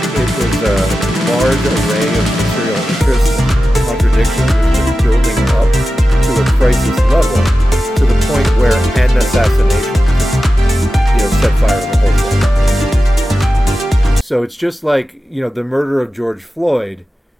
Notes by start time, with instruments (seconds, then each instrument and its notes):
Already playing: analog synth pad C3 E3 A3 E4 A4, riser
0.03 supersaw synth A3 G4 E5, synth pluck D4, snare, closed hi-hat, shaker
0.16 analog synth bass A1, synth pluck E4, snare, closed hi-hat, shaker
0.28 snare, closed hi-hat, open hi-hat
0.41 analog synth bass A1, supersaw synth A3 G4 E5, snare, closed hi-hat, shaker
0.53 supersaw synth A3 G4 E5, synth pluck D4, snare, closed hi-hat, shaker
0.66 analog synth bass A1, synth pluck E4, snare, closed hi-hat, shaker
0.77 snare, closed hi-hat, open hi-hat
0.90 supersaw synth A3 G4 E5, snare, closed hi-hat, shaker
1.02 analog synth bass A1, supersaw synth A3 G4 E5, synth pluck D4, snare, closed hi-hat, shaker
1.09 snare
1.15 synth pluck E4, snare, closed hi-hat, shaker
1.21 snare
1.27 supersaw synth A3 G4 E5, synth pluck D4, snare, closed hi-hat, open hi-hat
1.34 snare
1.40 analog synth bass A1, synth pluck E4, snare, closed hi-hat, shaker
1.46 snare
1.52 supersaw synth A3 G4 E5, synth pluck D4, snare, closed hi-hat, shaker
1.58 snare
1.65 synth pluck E4, snare, shaker
1.71 snare
1.77 analog synth bass A1, supersaw synth A3 G4 E5, synth pluck D4, snare, closed hi-hat, open hi-hat
1.83 snare, closed hi-hat
1.90 synth pluck E4, snare, closed hi-hat, shaker
1.96 snare, closed hi-hat
2.01 supersaw synth A3 G4 E5, synth pluck D4, snare, closed hi-hat, swell, shaker
2.08 snare
2.14 analog synth bass A1, synth pluck E4, snare, closed hi-hat, shaker
2.20 snare
2.26 supersaw synth A3 G4 E5, synth pluck D4, snare, closed hi-hat, open hi-hat
2.33 snare
2.39 analog synth bass A1, synth pluck E4, snare, closed hi-hat, shaker
2.45 snare
2.51 supersaw synth A3 G4 E5
2.76 supersaw synth A3 G4 E5, snare
2.89 snare
3.01 analog synth bass C2, analog synth pad C3 G3 A#3 E4 G4, supersaw synth C4 A#4 E5, synth pluck E4, grand piano A#4, kick, closed hi-hat, crash, impact, shaker
3.13 synth pluck G4, clap, closed hi-hat, shaker
3.25 synth pluck A#4, closed hi-hat, open hi-hat, high conga, shaker
3.38 analog synth bass C2, supersaw synth C4 A#4 D5, closed hi-hat, low conga, shaker
3.50 synth pluck C5, kick, snare, clap, closed hi-hat, shaker
3.63 snare, closed hi-hat, high conga, shaker
3.75 analog synth bass C2, supersaw synth C4 A#4 E5, synth pluck E4, grand piano A4, closed hi-hat, open hi-hat, shaker
3.88 closed hi-hat, shaker
4.00 supersaw synth A#3 C4 E5, kick, closed hi-hat, shaker
4.13 analog synth bass C2, synth pluck G4, closed hi-hat, high conga, shaker
4.25 synth pluck A#4, open hi-hat, shaker
4.38 analog synth bass C2, supersaw synth C4 A#4 E5, snare, closed hi-hat, shaker
4.49 grand piano E4, kick, snare, clap, closed hi-hat, high conga, shaker
4.62 analog synth bass C2, supersaw synth C4 A#4 E5, closed hi-hat, shaker
4.74 synth pluck C5, closed hi-hat, open hi-hat, low conga, shaker
4.87 synth pluck E4, closed hi-hat, high conga, shaker
4.99 analog synth bass C2, supersaw synth C4 A#4 E5, synth pluck G4, kick, closed hi-hat, shaker
5.12 synth pluck A#4, closed hi-hat, shaker
5.24 synth pluck C5, closed hi-hat, open hi-hat, high conga, shaker
5.37 analog synth bass C2, supersaw synth C4 A#4 D5, synth pluck E4, closed hi-hat, low conga, shaker
5.48 grand piano A#4, kick, snare, clap, closed hi-hat, shaker
5.62 closed hi-hat, high conga, shaker
5.73 analog synth bass C2, supersaw synth C4 A#4 E5, synth pluck G4, closed hi-hat, open hi-hat, shaker
5.86 synth pluck A#4, closed hi-hat, shaker
5.98 supersaw synth C4 A#4 E5, synth pluck C5, kick, closed hi-hat, shaker
6.11 analog synth bass C2, clap, closed hi-hat, high conga, shaker
6.23 closed hi-hat, open hi-hat, shaker
6.36 analog synth bass C2, supersaw synth C4 A#4 E5, snare, closed hi-hat, shaker
6.47 synth pluck E4, kick, snare, clap, closed hi-hat, high conga, shaker
6.61 analog synth bass C2, supersaw synth C4 A#4 E5, synth pluck G4, closed hi-hat, shaker
6.73 synth pluck A#4, snare, closed hi-hat, open hi-hat, shaker
6.85 closed hi-hat, high conga, low conga, shaker
6.97 analog synth bass F1, analog synth pad A3 F4, synth pluck F4, grand piano C5, supersaw synth F5, kick, closed hi-hat, shaker
7.10 synth pluck G4, clap, closed hi-hat, shaker
7.22 synth pluck A4, closed hi-hat, open hi-hat, high conga, shaker
7.35 analog synth bass F1, supersaw synth A3 G4 D5, closed hi-hat, low conga, shaker
7.47 synth pluck C5, kick, snare, clap, closed hi-hat, shaker
7.60 snare, closed hi-hat, high conga, shaker
7.72 analog synth bass F1, supersaw synth A3 G4 F5, synth pluck F4, grand piano A4, closed hi-hat, open hi-hat, shaker
7.85 closed hi-hat, shaker
7.97 supersaw synth A3 G4 F5, kick, closed hi-hat, shaker
8.09 analog synth bass F1, synth pluck G4, closed hi-hat, high conga, shaker
8.21 synth pluck A4, open hi-hat, shaker
8.34 analog synth bass F1, supersaw synth A3 G4 F5, snare, closed hi-hat, shaker
8.46 grand piano A4, kick, snare, clap, closed hi-hat, high conga, shaker
8.59 analog synth bass F1, supersaw synth A3 G4 F5, closed hi-hat, shaker
8.71 synth pluck C5, closed hi-hat, open hi-hat, low conga, shaker
8.84 synth pluck F4, closed hi-hat, high conga, shaker
8.96 analog synth bass F1, supersaw synth A3 G4 F5, synth pluck G4, kick, closed hi-hat, shaker
9.09 synth pluck A4, closed hi-hat, shaker
9.21 synth pluck C5, closed hi-hat, open hi-hat, high conga, shaker
9.33 analog synth bass F1, supersaw synth A3 G4 D5, synth pluck F4, closed hi-hat, low conga, shaker
9.45 grand piano G4, kick, snare, clap, closed hi-hat, shaker
9.58 closed hi-hat, high conga, shaker
9.70 analog synth bass F1, supersaw synth A3 G4 F5, synth pluck G4, closed hi-hat, open hi-hat, shaker
9.83 synth pluck A4, closed hi-hat, shaker
9.95 supersaw synth A3 G4 F5, synth pluck C5, kick, closed hi-hat, shaker
10.08 analog synth bass F1, clap, closed hi-hat, high conga, shaker
10.20 closed hi-hat, open hi-hat, shaker
10.33 analog synth bass C2, snare, closed hi-hat, shaker
10.44 synth pluck F4, kick, snare, clap, closed hi-hat, high conga, shaker
10.57 analog synth bass F1, supersaw synth A3 G4 G5, synth pluck G4, closed hi-hat, shaker
10.69 synth pluck A4, snare, closed hi-hat, open hi-hat, shaker
10.82 closed hi-hat, high conga, low conga, shaker
10.94 analog synth bass G1, analog synth pad D3 A#3, supersaw synth A#3 G4 F5, synth pluck D4, grand piano G5, kick, closed hi-hat, shaker
11.07 synth pluck A#4, clap, closed hi-hat, shaker
11.19 synth pluck G4, closed hi-hat, open hi-hat, high conga, shaker
11.32 analog synth bass G1, supersaw synth A#3 G4 E5, closed hi-hat, low conga, shaker
11.43 synth pluck A#4, kick, snare, clap, closed hi-hat, shaker
11.57 snare, closed hi-hat, high conga, shaker
11.68 analog synth bass G1, supersaw synth A#3 G4 F5, synth pluck D4, grand piano F5, closed hi-hat, open hi-hat, shaker
11.81 closed hi-hat, shaker
11.93 supersaw synth A#3 G4 F5, kick, closed hi-hat, shaker
12.06 analog synth bass G1, synth pluck F4, closed hi-hat, high conga, shaker
12.18 synth pluck G4, open hi-hat, shaker
12.31 analog synth bass G1, supersaw synth A#3 G4 F5, snare, closed hi-hat, shaker
12.42 grand piano D5, kick, snare, clap, closed hi-hat, high conga, shaker
12.56 analog synth bass G1, supersaw synth A#3 G4 F5, closed hi-hat, shaker
12.68 synth pluck A#4, closed hi-hat, open hi-hat, low conga, shaker
12.80 synth pluck D4, closed hi-hat, high conga, shaker
12.92 analog synth bass G1, supersaw synth A#3 G4 F5, synth pluck F4, kick, closed hi-hat, shaker
13.05 synth pluck G4, closed hi-hat, shaker
13.17 synth pluck A#4, closed hi-hat, open hi-hat, high conga, shaker
13.30 analog synth bass G1, supersaw synth A#3 G4 E5, synth pluck D4, closed hi-hat, low conga, shaker
13.42 grand piano G5, kick, snare, clap, closed hi-hat, shaker
13.55 closed hi-hat, high conga, shaker
13.67 analog synth bass G1, supersaw synth A#3 G4 F5, synth pluck F4, closed hi-hat, open hi-hat, shaker
13.80 synth pluck G4, closed hi-hat, shaker
13.92 supersaw synth A#3 G4 F5, synth pluck A#4, kick, closed hi-hat, shaker
14.04 analog synth bass G1, clap, closed hi-hat, high conga, shaker
14.16 closed hi-hat, open hi-hat, shaker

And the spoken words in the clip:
It was a large array of material interests and contradictions which have been building up to a crisis level to the point where an assassination could, you know, set fire to the whole thing. So it's just like, you know, the murder of George Floyd